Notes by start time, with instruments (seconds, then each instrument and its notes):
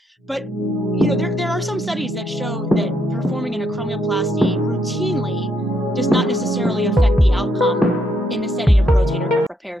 0.16 analog synth pad B2 F#3 G#3 D#4 G#4
1.01 snare
1.86 analog synth pad C#3 E3 G#3 E4 G#4
2.71 snare
3.25 snare
3.56 analog synth pad A#2 D#3 D#4
4.41 snare
5.27 analog synth pad F#3 G#3 C#4
6.12 snare
6.65 snare
6.97 analog synth pad B2 D#4, synth pluck B4, kick
7.18 kick
7.61 synth pluck B4
7.82 snare
8.67 analog synth pad C#3 E3 G#3 E4, kick
8.88 synth pluck A#4, kick
9.31 synth pluck A#4